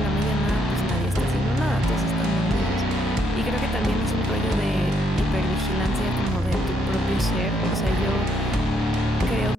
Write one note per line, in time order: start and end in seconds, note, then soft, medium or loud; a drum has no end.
0.00 0.45 D1 medium
0.00 0.48 D2 medium
0.00 0.49 A2 loud
0.00 0.49 D3 medium
0.22 ride medium
0.49 0.87 B0 loud
0.49 0.89 B1 medium
0.49 0.89 F#2 loud
0.49 0.89 B2 loud
0.49 kick loud
0.49 ride medium
0.89 1.15 B0 medium
0.89 1.11 B1 medium
0.89 1.11 F#2 medium
0.89 ride medium
1.15 1.79 C1 medium
1.15 1.82 C2 loud
1.15 1.83 G2 loud
1.15 1.83 C3 medium
1.15 kick loud
1.15 snare loud
1.15 ride loud
1.57 ride medium
1.82 2.47 A1 loud
1.82 2.49 A2 loud
1.82 2.50 E3 medium
1.82 2.50 A3 loud
1.82 kick medium
1.82 ride medium
2.24 ride medium
2.50 3.14 B0 loud
2.50 3.16 B1 medium
2.50 3.17 F#2 medium
2.50 3.17 B2 medium
2.50 kick loud
2.50 crash medium
2.91 ride medium
3.17 3.81 D1 medium
3.17 3.83 D2 medium
3.17 3.84 A2 loud
3.17 3.84 D3 loud
3.17 kick loud
3.17 ride loud
3.58 ride medium
3.84 4.48 B0 medium
3.84 4.51 B1 medium
3.84 4.51 F#2 medium
3.84 4.51 B2 loud
3.84 kick loud
3.84 snare loud
3.84 ride medium
4.24 ride medium
4.51 5.15 G1 medium
4.51 5.18 G2 medium
4.51 5.18 D3 medium
4.51 5.18 G3 loud
4.51 kick loud
4.51 ride loud
4.92 ride medium
5.18 5.82 D1 loud
5.18 5.85 D2 medium
5.18 5.85 A2 medium
5.18 5.86 D3 loud
5.18 kick medium
5.18 ride medium
5.41 snare soft
5.60 ride medium
5.85 6.24 B0 medium
5.85 6.25 B1 medium
5.85 6.25 F#2 medium
5.85 6.25 B2 loud
5.85 kick loud
5.85 ride medium
6.25 6.51 B0 medium
6.25 6.47 B1 medium
6.25 6.48 F#2 medium
6.25 ride medium
6.52 7.16 C1 medium
6.52 7.19 C2 medium
6.52 7.19 G2 medium
6.52 7.19 C3 loud
6.52 kick loud
6.52 snare loud
6.52 ride loud
6.94 ride medium
7.20 7.83 A1 medium
7.20 7.85 A2 medium
7.20 7.86 E3 medium
7.20 7.86 A3 loud
7.20 kick loud
7.20 ride loud
7.63 snare medium
7.73 floor tom loud
7.85 8.50 B0 loud
7.85 8.52 B1 medium
7.85 8.52 F#2 loud
7.85 8.53 B2 medium
7.85 kick loud
7.85 crash medium
8.27 ride medium
8.52 9.17 D1 loud
8.52 9.19 D2 medium
8.52 9.20 A2 loud
8.52 9.20 D3 loud
8.52 kick loud
8.52 ride loud
8.94 ride medium
9.19 9.55 B0 loud
9.19 9.55 B1 medium
9.19 9.55 F#2 loud
9.19 9.55 B2 loud
9.19 kick loud
9.19 snare loud
9.19 ride loud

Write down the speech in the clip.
la mañana pues nadie está haciendo nada, todos están dormidos. Y creo que también es un rollo de hipervigilancia como de tu propio ser, o sea, yo creo